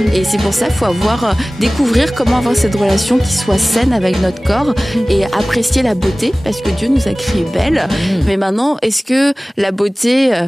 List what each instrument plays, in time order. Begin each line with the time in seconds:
0.06 upright bass B1, steel-string acoustic guitar B2, clean electric guitar C#5, kick, snare, ride
0.26 clean electric guitar G#5, muted upright bass stroke, ride
0.38 upright bass D#2, steel-string acoustic guitar D#3 A3 B3 F#4, clean electric guitar F#5, snare, ride
0.56 steel-string acoustic guitar B3 F#4, clean electric guitar B4, muted upright bass stroke, ride
0.69 upright bass F#2, steel-string acoustic guitar G#2, clean electric guitar F#5, kick, snare, ride
0.88 clean electric guitar B5, muted upright bass stroke, ride
1.01 upright bass D#2, steel-string acoustic guitar F#2, clean electric guitar B5, kick, snare, ride
1.19 muted upright bass stroke, ride
1.32 upright bass E1, steel-string acoustic guitar E2, kick, snare, ride
1.51 upright bass B1, ride
1.63 upright bass D2, steel-string acoustic guitar D3 G#3 B3 E4, snare, ride
1.82 steel-string acoustic guitar B3 E4, ride
1.94 upright bass B1, steel-string acoustic guitar B2, clean electric guitar B4, kick, snare, ride
2.12 clean electric guitar F#5, muted upright bass stroke, ride
2.26 upright bass G#1, steel-string acoustic guitar D3 G#3 B3 E4, clean electric guitar C#5, kick, snare, ride
2.45 steel-string acoustic guitar B3 E4, clean electric guitar G#4, ride
2.57 upright bass B1, steel-string acoustic guitar B2, clean electric guitar C#5, kick, ride
2.76 clean electric guitar G#5, muted upright bass stroke, snare, ride
2.88 upright bass D#2, steel-string acoustic guitar D#3 A3 B3 F#4, clean electric guitar F#5, snare, ride
3.07 steel-string acoustic guitar B3 F#4, clean electric guitar B4, muted upright bass stroke, ride
3.20 upright bass F#2, steel-string acoustic guitar F#2, clean electric guitar F#5, kick, snare, ride
3.38 clean electric guitar B5, muted upright bass stroke, ride
3.51 upright bass D#2, steel-string acoustic guitar D#3 A3 B3 F#4, clean electric guitar B5, kick, snare
3.62 snare
3.70 steel-string acoustic guitar B3 F#4, snare
3.82 upright bass E1, steel-string acoustic guitar E2, kick, closed hi-hat
4.01 upright bass B1, clean electric guitar B4, closed hi-hat
4.12 upright bass D2, steel-string acoustic guitar D3 G#3 B3 E4, clean electric guitar D5, snare, closed hi-hat
4.32 steel-string acoustic guitar B3 E4, muted upright bass stroke, closed hi-hat
4.43 upright bass B1, steel-string acoustic guitar B2, clean electric guitar C#5, kick, snare, closed hi-hat
4.62 clean electric guitar B4, muted upright bass stroke, closed hi-hat
4.75 upright bass G#1, steel-string acoustic guitar D3 G#3 B3 E4, kick, snare, closed hi-hat
4.94 steel-string acoustic guitar B3 E4, clean electric guitar B4, closed hi-hat
5.07 upright bass E1, steel-string acoustic guitar E2, kick, snare, closed hi-hat
5.27 muted upright bass stroke, snare, closed hi-hat
5.38 upright bass G#1, steel-string acoustic guitar D3 G#3 B3 E4, snare, closed hi-hat
5.57 steel-string acoustic guitar B3 E4, muted upright bass stroke, closed hi-hat
5.70 upright bass B1, steel-string acoustic guitar B2, kick, snare, closed hi-hat
5.89 muted upright bass stroke, closed hi-hat
6.01 upright bass G#1, steel-string acoustic guitar D3 G#3 B3 E4, kick, snare, closed hi-hat
6.20 steel-string acoustic guitar B3 E4, snare, closed hi-hat
6.33 upright bass E1, steel-string acoustic guitar E2, kick, snare, closed hi-hat
6.52 upright bass B1, clean electric guitar B4, closed hi-hat
6.64 upright bass D2, steel-string acoustic guitar D3 G#3 B3 E4, clean electric guitar D5, snare, closed hi-hat
6.83 steel-string acoustic guitar B3 E4, closed hi-hat
6.96 upright bass B1, steel-string acoustic guitar B2, clean electric guitar C#5, kick, closed hi-hat
7.15 clean electric guitar B4, muted upright bass stroke, closed hi-hat
7.27 upright bass G#1, steel-string acoustic guitar D3 G#3 B3 E4, kick, snare, closed hi-hat
7.46 steel-string acoustic guitar B3 E4, clean electric guitar D5, closed hi-hat
7.58 upright bass E1, steel-string acoustic guitar E2, kick, snare, closed hi-hat
7.78 muted upright bass stroke, snare, closed hi-hat
7.89 upright bass G#1, steel-string acoustic guitar D3 G#3 B3 E4, snare, closed hi-hat
8.08 steel-string acoustic guitar B3 E4, muted upright bass stroke, closed hi-hat
8.21 upright bass B1, steel-string acoustic guitar B2, kick, snare, closed hi-hat